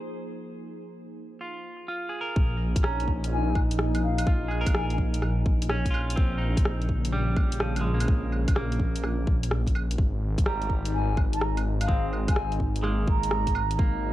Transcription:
Already playing: F3 A#3 D#4 G#4 C5
1.41 F4
1.88 F4
2.09 G#4
2.21 A#4
2.36 A#1, kick
2.47 D#4
2.76 kick, closed hi-hat
2.83 C#4 A#5, cross-stick
3.00 closed hi-hat
3.08 kick
3.24 closed hi-hat
3.32 G#5
3.55 kick, claves
3.71 closed hi-hat
3.79 cross-stick
3.95 closed hi-hat, claves
4.03 F5
4.18 closed hi-hat, claves
4.27 F4, kick
4.48 G#4, claves
4.61 A#4
4.66 kick, closed hi-hat, claves
4.75 G#5, cross-stick
4.90 G#5, closed hi-hat
4.98 kick
5.14 closed hi-hat
5.22 cross-stick, claves
5.46 kick
5.62 closed hi-hat
5.70 C#4, cross-stick
5.86 kick, closed hi-hat
5.91 F4, claves
6.10 closed hi-hat
6.16 C4, kick
6.35 C#3 D#4
6.57 kick, closed hi-hat
6.65 cross-stick
6.82 closed hi-hat
6.89 kick
7.05 closed hi-hat
7.13 G3
7.37 kick, claves
7.52 closed hi-hat
7.60 F3, cross-stick
7.76 closed hi-hat, claves
7.81 G#3
7.94 A#3
8.00 closed hi-hat, claves
8.08 kick
8.32 claves
8.48 kick, closed hi-hat, claves
8.55 A#3, cross-stick
8.72 closed hi-hat
8.79 kick
8.95 closed hi-hat
9.03 cross-stick, claves
9.27 kick
9.43 closed hi-hat
9.51 cross-stick
9.67 kick, closed hi-hat
9.75 claves
9.91 closed hi-hat
9.98 G#1, kick
10.17 D#4
10.38 kick, closed hi-hat
10.46 G3 A#5, cross-stick
10.62 closed hi-hat
10.70 kick
10.85 closed hi-hat
10.94 G#5
11.17 kick, claves
11.33 A#5, closed hi-hat
11.41 cross-stick
11.57 closed hi-hat, claves
11.81 F5, closed hi-hat, claves
11.88 G#3 C4, kick
12.13 claves
12.28 G#5, kick, closed hi-hat, claves
12.36 cross-stick
12.52 closed hi-hat
12.60 kick
12.76 closed hi-hat
12.83 G#3 A#3, cross-stick, claves
13.08 A#5, kick
13.23 closed hi-hat
13.31 cross-stick
13.47 kick, closed hi-hat
13.55 claves
13.71 closed hi-hat
13.79 A#3, kick

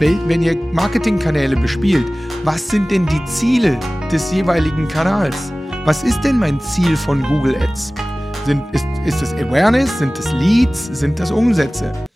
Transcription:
Already playing: F2 G#3 C4 F4
0.04 A#1 A#2 F4, kick, crash
0.23 A#3
0.42 C#4
0.61 C2 F4
0.80 A#1 F3 C#4, clap
0.99 C#4 D#4
1.17 C2 F4
1.37 C#4
1.55 C#2 A#2 F4, kick
1.74 A#3
1.93 A#1 C#4 A#4, clap
2.12 F4
2.31 F3, clap
2.50 C#4
2.68 F1 F4
2.88 C#4
3.06 F#1 F#2 F4, kick
3.27 A#3
3.45 C#4
3.60 F#1 D#4 F#4
3.81 G#1 F#3 C#4, clap
4.01 C#4 D#4
4.19 F#1 F#4
4.37 C#4
4.57 G#1 F#2 F#4, kick
4.76 A#3
4.94 F#1 C#4, clap
5.13 F#4
5.31 F#3, clap
5.51 C#4
5.69 F#1 F#4
5.88 C#4
6.07 G#1 G#2, kick
6.11 G#4
6.27 C4
6.45 D#4
6.64 A#1 G#4
6.84 G#1 G#3 A#4, clap
7.02 D#4
7.22 A#1 G#4 C5
7.41 D#4
7.59 C2 G#2 A#4, kick
7.78 C4
7.97 G#1 D#4 G#4, clap
8.17 G#4
8.35 G#3, clap
8.56 D#4
8.73 C#2 F4 G#4
8.92 D#4
9.10 D#2 D#3 F#4, kick
9.30 A#3
9.48 D#4
9.67 D#2 F#4
9.86 F2 A#3 G#4, clap
10.06 D#4
10.24 D#2 F#4 A#4
10.43 D#4
10.61 F2 D#3, kick
10.81 A#3
10.99 D#2 D#4
11.20 F#4
11.38 A#3
11.56 D#4, snare
11.75 G#1 F#4
11.93 D#4, snare

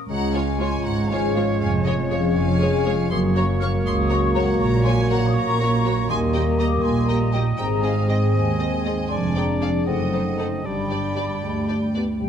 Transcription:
Already playing: A#2 C#4 F4 A#4 C#5 F5
0.08 C#2 C#3 F3 G#3 C#4 F4 C#5 F#5 A#5
0.33 G#3 C#4 F4 C#5 F5 G#5
0.60 G#3 F4 C#5 G#5 C6
0.84 G#1 G#2 C#4 F#5 A#5
1.09 G#3 F4 G#4 C#5 F5 G#5
1.34 G#3 C#4 F4 C#5 F5
1.59 F1 F2 F5 G#5
1.85 G#3 C#4 G#4 C#5 D#5 F#5
2.10 G#3 G#4 C#5 F5
2.36 F1 F2 C#4 F5 G#5
2.60 G#3 G#4 C#5
2.85 G#3 C#4 G#4 C#5
3.10 F#1 F#2 F#3 A#3 F#4 C#5 C6 D#6
3.35 A#3 C#4 F#4 C#5 A#5 C#6
3.60 A#3 F#4 C#5 C#6 F6
3.85 C#2 C#4 C6 D#6
4.09 A#3 F#4 A#4 C#5 A#5 C#6
4.34 A#3 C#4 F#4 C#5 F#5 A#5
4.59 A#1 A#2 A#5 C#6
4.84 A#3 F#4 C#5 G#5 C6
5.09 A#3 F#4 C#5 F#5 A#5
5.27 D#6
5.34 A#1 A#2 C#4 A#5 C#6
5.59 A#3 F#4 A#4 C#5
5.85 A#3 F#4 C#5
6.08 D#2 D#3 G3 A#3 G4 D#5 G#5 C6
6.34 A#3 G4 D#5 G5 A#5
6.58 A#3 G4 D#5 A#5 D6
6.82 A#1 A#2 D#4 G#5 C6
7.08 A#3 G4 A#4 D#5 G5 A#5
7.32 A#3 D#4 G4 D#5 G5
7.57 G#1 G#2 G#3 C4 G#4 G5 A#5
7.83 C4 D#4 G#4 D#5 F5 G#5
8.08 C4 G#4 D#5 G5
8.33 D#2 D#4 D#5 G#5
8.58 C4 G#4 C5 D#5
8.85 C4 G#4 D#5
9.09 F1 F2 D4 G#4 D5 G#5 C6
9.34 D4 G#4 D5 G5 A#5
9.60 D4 G#4 D5 F5 G#5
9.85 F#1 F#2 A3 C4 D#4 A4 D#5 F#5
10.12 D#4 A4 C5
10.37 D#4 A4 C5 F#5 A5
10.62 G1 G2 G3 D4 G4 D5 G5 B5
10.90 D4 G4 D5
11.17 D4 G4 D5
11.42 D2 G#3 D4
11.68 G3 D4 G4 D5
11.94 B3 D4 G4 D5
12.19 C2 C3 G3 G5

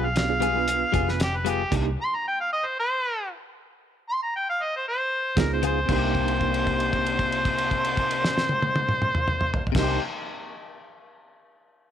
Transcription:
Already playing: B1
0.06 F5
0.16 B3 D4 F4 G4, snare, closed hi-hat
0.29 B3 D4 F4 G#4
0.40 G3 B3 F4 G#4, closed hi-hat
0.55 B3 D4 F4 B4
0.68 closed hi-hat
0.92 F1 G3 B3 F4 G#4, kick, closed hi-hat
1.09 B4, snare
1.20 G4, snare, closed hi-hat
1.36 B4
1.45 G3 B3 F4 G#4, closed hi-hat
1.50 G4
1.71 C2 A#3 D4 D#4 G4, kick, closed hi-hat, crash
2.01 C6
2.15 A#5
2.28 G5
2.41 F5
2.53 D#5
2.66 C5
2.80 C5
4.09 C6
4.23 A#5
4.36 G5
4.50 F5
4.63 D#5
4.76 C5
4.88 C5
5.36 C#2 B3 D#4 F4 G#4 A#4, kick, snare, closed hi-hat
5.53 C5
5.62 C#3 B3 F4 G#4 C5, closed hi-hat
5.86 C2 C3 A#3 D4 D#4, kick, crash
5.90 A#3 G4 C5
5.96 G4
6.15 kick, crash
6.28 crash
6.41 kick, crash
6.54 crash
6.67 kick, crash
6.80 crash
6.93 kick, crash
7.06 crash
7.19 kick, crash
7.32 crash
7.45 kick, crash
7.58 crash
7.71 kick, crash
7.84 crash
7.97 kick, crash
8.11 crash
8.24 snare
8.38 snare
8.49 high tom
8.62 high tom
8.76 high tom
8.89 mid tom
9.02 mid tom
9.15 mid tom
9.28 mid tom
9.41 mid tom
9.54 floor tom
9.67 floor tom
9.72 C2 C3 A#3 D4, kick, snare, crash
9.76 A#3 D#4 G4 C5
9.83 G4

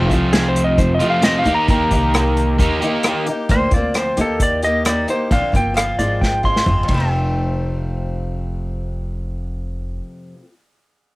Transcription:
Already playing: F2 C3 F3 A3 C4 F4
0.10 C2 F3 A3 C4 F4, kick, closed hi-hat
0.33 F3 A3 C4 F4 G#4, snare, closed hi-hat
0.49 C5
0.56 closed hi-hat
0.64 D#5
0.78 F1 C5, kick, closed hi-hat
0.95 D#5
1.00 F2 C3 F3 A3 C4 F4, closed hi-hat
1.10 F5
1.22 F2 C3 F3 A3 C4 F4 D#5, snare, closed hi-hat
1.39 F5
1.43 D#2 D#3 D#4 G4, closed hi-hat
1.48 A#3
1.55 A#5
1.68 D#3 A#3 D#4 G4 A#5, kick, closed hi-hat
1.91 C2 A#3 D#4 G4, kick, closed hi-hat
2.14 D#3 A#3 D#4 G4, cross-stick, closed hi-hat
2.37 closed hi-hat
2.58 D#2 D#3 A#3 D#4 G4, kick, closed hi-hat
2.82 D#3 D#4 G4, closed hi-hat
2.86 A#3
3.03 D#3 A#3 D#4 G4, cross-stick, closed hi-hat
3.26 A#3 D#4 G4, closed hi-hat
3.49 D2 D3 F3 A#3 C4 F4 C5, kick, closed hi-hat
3.71 D2 C4 F4 D5, kick, closed hi-hat
3.77 A#3
3.94 F3 A#3 C4 C5, cross-stick, closed hi-hat
3.99 F4
4.17 D#2 D#3 A#3 D#4 G4, closed hi-hat
4.21 A4
4.40 D5, kick, closed hi-hat
4.63 A#3 D#4 G4 D#5, closed hi-hat
4.85 D#3 A#3 D#4 G4 D5, cross-stick, closed hi-hat
5.08 A#3 D#4 G4 C5, closed hi-hat
5.31 A#1 A#2 D3 F3 A#3 C4 F4 F5, kick, closed hi-hat
5.52 G1 F3 A#3 C4 F4, kick, closed hi-hat
5.56 G5
5.74 F3 A#3 C4 F4 F5, cross-stick, closed hi-hat
5.99 G#1 G#2 D#3 F3 G#3 C4 F4 D5, closed hi-hat
6.21 G5, kick, snare
6.43 F3 G#3 C4 F4 C6, kick
6.56 snare
6.66 G1 F3 G#3 C4 F4, mid tom
6.83 F2
6.88 F1 C3 F3, kick, ride
6.94 A3 C4
7.00 F4

